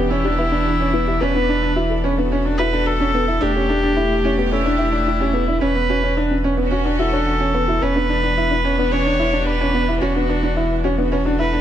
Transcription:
Already playing: E1 E3 B3 G4
0.00 D4 G4
0.10 C#4 E4
0.24 D4 G4
0.38 E4 B4
0.52 D4
0.66 D4
0.80 C#4
0.93 B3 E4
1.07 E4 G4
1.21 E1 C#4 B4
1.35 B3 D4
1.49 D4
1.62 D4
1.76 E4 F#4
1.90 A4
1.95 A4
2.04 C#4 B4
2.18 B3 D4 F#4
2.32 C#4 D4
2.45 D4
2.58 E4 F#4 B4
2.73 D4 A4
2.86 A4 B4
3.00 C#4 D4
3.14 B3 D4
3.28 E4
3.41 E1 A3 D4 E4 G4
3.55 C#4 G4
3.69 D4 A4
3.83 D4
3.96 D4 E4
4.09 G4
4.17 D4
4.25 C#4 E4
4.38 B3 G4
4.51 C#4 E4 A4
4.65 D4
4.78 D4 E4
4.92 D4
5.08 E4
5.20 C#4 G4
5.33 B3 A4
5.47 D4 E4
5.61 E1 E3 C#4 B4
5.75 B3
5.89 C#4 F#4
6.03 C#4 B4
6.12 B3
6.17 D4 C#5
6.31 C#4
6.44 C#4
6.57 B3 F#4
6.62 C#4
6.71 C#4 F#4
6.85 D4 B4
6.99 E4 F#4 A4
7.13 D4 C#5
7.27 F#5
7.40 C#4
7.54 B3 B4
7.68 E4 F#4
7.82 E1 C#4 B4
7.96 B3 D4
8.08 D4
8.23 D4
8.37 E4
8.51 D4
8.64 C#4 B4
8.78 B3 D4 G4
8.92 C#4 D4 C#5
9.06 D4
9.19 E4
9.33 D4
9.47 B4
9.61 C#4 D4
9.74 B3 D4
9.88 E4
10.01 E1 C#4 F#4
10.16 B3 D4
10.29 D4 B4
10.43 D4
10.56 D4 E4
10.84 C#4 F#4
10.98 B3 D4 F#4 A4
11.12 C#4 B4
11.25 D4
11.39 D4 E4 B4
11.53 D4

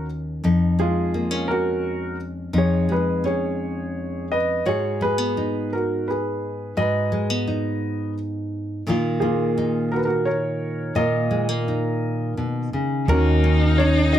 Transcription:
Already playing: D#2 D#3 C#4 F#4
0.44 F2 D#4
0.79 G#3 F4 G#4
1.14 A#3
1.31 C#4
1.48 F#4 A#4
2.53 F2 D#4
2.58 G#4 C#5
2.89 G#3 G#4 B4
3.24 C#4 G#4 C#5
4.32 B4 D#5
4.66 G#2 F#4 G#4 C#5
5.01 G#3 G#4 B4
5.18 B3
5.37 D#4
5.73 F#4 A#4
6.08 G#4 B4
6.77 G#2 F#4 B4 D#5
7.12 G#3
7.30 B3
7.47 D#4
8.87 A#2 D#3 A#3 D#4 F4
9.20 A#3 F4 G#4
9.58 D#4
9.92 F#4 A#4
9.97 B4
10.05 F#4 A#4
10.25 A#4 C#5
10.95 A#2 F4 A#4 D#5
11.31 G#3
11.49 A#3
11.68 D#4
12.37 B2
12.73 C#3
13.08 D#2 D#3 C#4 D#4 F#4 A#4
13.44 C#4
13.78 C#4 D#4 C#5
14.13 F#4 D#5

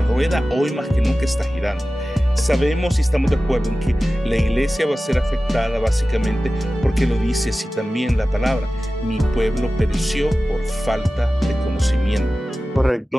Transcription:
Already playing: B1 A#2 G3 C4 D#4 G4 B4
0.29 D3 F#3 A3 B4 F#5 A5, closed hi-hat
0.33 B3 F#4
0.68 C#5, closed hi-hat
0.90 B1, kick
1.05 snare, closed hi-hat
1.43 closed hi-hat
1.66 D5
1.79 closed hi-hat
2.16 B1, kick, closed hi-hat
2.38 cross-stick
2.53 snare, closed hi-hat
2.91 B1, kick, closed hi-hat
3.25 E1 E3 G3 A3 A4 F#5 A5, kick, closed hi-hat
3.29 D4 F#4
3.64 closed hi-hat
3.87 E1, kick
4.01 C#5, snare, closed hi-hat
4.38 E1 B4, kick, closed hi-hat
4.76 D5, closed hi-hat
5.12 E1, kick, closed hi-hat
5.50 snare, closed hi-hat
5.87 A1 B4, closed hi-hat
6.21 E3 G3 A3 A4 E5 C#6, closed hi-hat
6.25 C#4 G4
6.61 B4, closed hi-hat
6.74 A4
6.83 A1 G4, kick
6.92 A4
6.97 G4, snare, closed hi-hat
7.35 closed hi-hat
7.72 closed hi-hat
8.09 G1, kick, closed hi-hat
8.46 snare, closed hi-hat
8.83 closed hi-hat
9.18 D1 D3 F#3 A3 D5 F#5, kick, closed hi-hat
9.22 D4 F#4
9.57 F#1 E5, closed hi-hat
9.79 D1, kick
9.90 G#4, closed hi-hat
9.94 A4, snare
10.31 D1, kick, closed hi-hat
10.68 D5, closed hi-hat
11.05 C2, kick, closed hi-hat
11.41 D#3 G3 A#3 C4 G4 D5, snare, closed hi-hat
11.79 B1 C5, closed hi-hat
12.14 C#3 F#3 A3 A4 D5 F#5 B5, closed hi-hat
12.18 D3 B3 F#4 B4
12.49 G#4, closed hi-hat
12.56 A4
12.76 B1, kick

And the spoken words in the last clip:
rueda hoy más que nunca está girando. Sabemos y estamos de acuerdo en que la iglesia va a ser afectada básicamente porque lo dice así también la palabra, mi pueblo pereció por falta de conocimiento. Correcto.